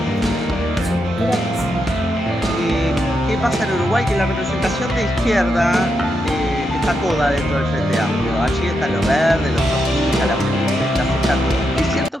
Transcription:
Already playing: D#3 G3 A#3 D#4 G4 A#4
0.07 G2
0.22 D#3 A#4, kick, snare, closed hi-hat
0.38 snare
0.49 D#2 A#3 D5, kick
0.76 F2 F3 C5, kick, closed hi-hat
1.04 A3
1.18 A2 E5
1.31 C4 F5, snare, closed hi-hat
1.58 C2 F3 F4
1.75 F5
1.86 F2 A3 E5, kick, closed hi-hat
2.14 C4
2.26 A2
2.31 D5
2.41 F3, kick, snare, closed hi-hat
2.46 A4
2.57 snare
2.69 C#2 A3 C4, kick
2.74 D5
2.97 C2 C3 C5, kick, closed hi-hat
3.23 G3
3.38 E2 E5
3.51 C4 G5, snare, closed hi-hat
3.68 snare
3.79 G2 C3 E4
3.95 G5
4.06 C2 G3 E5, kick, closed hi-hat
4.34 C4
4.48 E2 D5
4.62 C3 E3 C5, kick, snare, closed hi-hat
4.88 C2 G3 C4 E5, kick
5.17 A#1 A#2 D5, kick, closed hi-hat
5.45 A#3
5.58 D2 E5
5.73 C4 F5, snare, closed hi-hat
5.99 F2 D3 F4
6.04 A5
6.26 A#1 F3 A#3 G5, kick, closed hi-hat
6.55 C4
6.68 D2 A5
6.82 D3 A#4, kick, snare, closed hi-hat
7.10 A#1 A#3 C4 D5, kick
7.38 D#2 D#3 C5, kick, closed hi-hat
7.65 A#3
7.78 G2 D5
7.92 A#3 D#4 A#4, snare, closed hi-hat
8.08 A4
8.19 A#1 D#3 G4
8.47 D#2 G3 A#3, kick, closed hi-hat
8.75 A#3 D#4
8.89 G2
9.02 D#3, kick, snare, closed hi-hat
9.18 snare
9.30 D#2 A#3, kick
9.57 C2 C3 E3 G3 C4 E4 G4 E5, kick, crash
9.71 C2
9.84 E3 G3 C4 E4 D5, ride
9.97 C2
10.12 C2 C3 E3 G3 C4 E4 C5, snare, ride
10.26 G3 C4 E4
10.40 G2, muted overdriven electric guitar stroke, ride
10.53 G3 C4 E4
10.68 C3 E3 G3 C4 G4 E5, ride
10.81 C3 C4 E4
10.85 G3
10.95 E3 G3 C4 E4, kick, ride
11.09 C2 G3 C4 E4
11.23 C3 E3 G3 C4 E4, snare, ride
11.49 E3 G3 C4 E4, kick, ride
11.64 G3 C4 E4
11.76 E2 C3 E3 G3 C4 G4 E5, kick, ride
11.81 C4 E4
11.92 E2
12.04 D5, ride

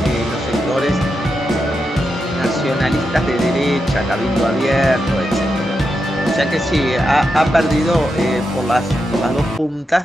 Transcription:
0.05 D2 D3 A3 D4, kick, crash
0.29 D3 A3 D4, crash
0.40 D2
0.53 D3 A3 D4, snare, crash
0.65 C3
0.77 D3 A3 D4 D5, crash
0.89 F#2, kick
1.01 D3 A3 D4, kick, crash
1.25 A1 D3 A3 D4 F#5, kick, crash
1.48 D2 D3 A3 D4, snare, crash
1.72 D#2 D3 A3 D4 F#5, crash
1.93 F2 C3 F3, kick, crash
1.98 F2 C3 F3 F5
2.18 F2 C3 F3, crash
2.22 F2 C3 F3
2.31 F2
2.44 F2 C3 F3, snare, crash
2.56 D3
2.69 F2 C3 F3, crash
2.80 A2, kick
2.89 F2, kick, crash
2.93 F2 C3 F3
3.16 C2 F2 C3 F3, kick, crash
3.39 F2 C3 F3, snare, crash
3.63 F2 C3 F3, crash
3.87 C2 C3 G3, kick, crash
3.91 C4
4.12 C3 G3 C4, crash
4.24 C2
4.36 C3 G3 C4, snare, crash
4.48 A2
4.60 C3 G3 C4 D#5, crash
4.72 F2, kick
4.83 C3 G3 C4, kick, crash
4.97 D5
5.07 G2 C3 G3 C4 G5, kick, crash
5.20 D#5
5.31 C2 C3 G3 C4, snare, crash
5.55 A1 C3 G3 C4 G5, crash
5.80 G1 G2 D3 G3 A5, kick, crash
6.03 G2 D3 G3, crash
6.15 G1
6.26 G2 D3 G3, snare, crash
6.39 F2
6.50 G2 D3 G3, crash
6.55 A5
6.61 C2
6.74 F1 F2 C3 F3, kick
6.98 C2 F2 C3 F3, kick
7.23 F1 F2 C3 F3, kick
7.34 snare
7.46 F1 F2 C3 F3, kick
7.59 snare
7.70 G1 G2, kick, crash
7.94 D#2 D#3, kick, open hi-hat
8.07 snare
8.18 G1 G2, snare, open hi-hat
8.42 open hi-hat
8.67 open hi-hat
8.89 A#1 A#2, kick, open hi-hat
9.14 snare, open hi-hat
9.38 A1 A2, kick, open hi-hat

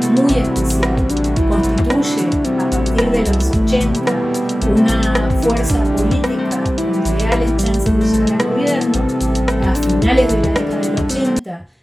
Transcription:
Already playing: C3 E3 G3 A3 B3 C4 E4 F#4
0.02 A4, closed hi-hat, cabasa
0.17 closed hi-hat, cabasa
0.29 A1 C4 E4, closed hi-hat, cabasa
0.44 cabasa
0.56 A1 E3, closed hi-hat, cabasa
0.70 closed hi-hat, cabasa
0.83 G3, cross-stick, closed hi-hat, cabasa
0.97 kick, cabasa
1.09 D4, closed hi-hat, cabasa
1.17 closed hi-hat
1.24 closed hi-hat, cabasa
1.36 A1 A3 E4, kick, closed hi-hat, cabasa
1.52 C4, cabasa
1.63 A1 A4, closed hi-hat, cabasa
1.78 kick, closed hi-hat, frame drum, cabasa
1.90 D4 E4, cross-stick, closed hi-hat, cabasa
2.18 E3, closed hi-hat, cabasa
2.32 kick, closed hi-hat, cabasa
2.45 G3 C4, closed hi-hat, cabasa
2.60 cabasa
2.72 A1 B3, closed hi-hat, cabasa
2.86 closed hi-hat, cabasa
2.98 E1 A4, cross-stick, closed hi-hat, cabasa
3.14 E4, cabasa
3.25 C2 G3 A4, closed hi-hat, cabasa
3.33 closed hi-hat
3.40 closed hi-hat, cabasa
3.53 A1 A3 E4 G4, kick, closed hi-hat, cabasa
3.68 cabasa
3.80 A1 E3, cabasa
3.95 closed hi-hat, cabasa
4.01 C4
4.07 G3 B3, cross-stick, closed hi-hat, cabasa
4.34 closed hi-hat, cabasa
4.49 closed hi-hat, cabasa
4.61 A1 A3 C4, closed hi-hat, cabasa
4.76 C4, cabasa
4.88 A1 A4, closed hi-hat, cabasa
5.03 closed hi-hat, cabasa
5.15 E4, cross-stick, closed hi-hat, cabasa
5.30 kick, cabasa
5.42 E3 E4, closed hi-hat, cabasa
5.50 closed hi-hat
5.57 closed hi-hat, cabasa
5.70 A1 G3 D4, kick, closed hi-hat, cabasa
5.85 cabasa
5.97 A1, cabasa
6.11 kick, closed hi-hat, frame drum, cabasa
6.24 A3 C4, cross-stick, closed hi-hat, cabasa
6.38 C4
6.51 A4, closed hi-hat, cabasa
6.65 kick, closed hi-hat, cabasa
6.78 E4, closed hi-hat, cabasa
6.94 cabasa
7.05 A1 E3, closed hi-hat, cabasa
7.20 closed hi-hat, cabasa
7.32 G3, cross-stick, closed hi-hat, cabasa
7.47 cabasa
7.58 G3, closed hi-hat, cabasa
7.66 closed hi-hat
7.74 closed hi-hat, cabasa
7.86 A1 A3 A4, kick, closed hi-hat, cabasa
8.01 C4, cabasa
8.13 A1 A4, cabasa
8.27 closed hi-hat, cabasa
8.40 B3 E4, cross-stick, closed hi-hat, cabasa
8.67 E3, closed hi-hat, cabasa
8.81 closed hi-hat, cabasa
8.94 A1 G3 C4, closed hi-hat, cabasa
9.09 cabasa
9.21 A1, closed hi-hat, cabasa
9.35 closed hi-hat, cabasa
9.48 A3, cross-stick, closed hi-hat, cabasa
9.63 C4, kick, cabasa
9.75 D4 A4, closed hi-hat, cabasa
9.83 closed hi-hat
9.89 closed hi-hat, cabasa
10.02 A1 E4, kick, closed hi-hat, cabasa
10.18 cabasa
10.29 A1 E3, closed hi-hat, cabasa
10.43 kick, closed hi-hat, frame drum, cabasa
10.56 G3 D4, cross-stick, closed hi-hat, cabasa
10.71 cabasa
10.83 closed hi-hat, cabasa
10.97 kick, closed hi-hat, frame drum, cabasa
11.09 A3 C4, closed hi-hat, cabasa
11.25 C4, cabasa

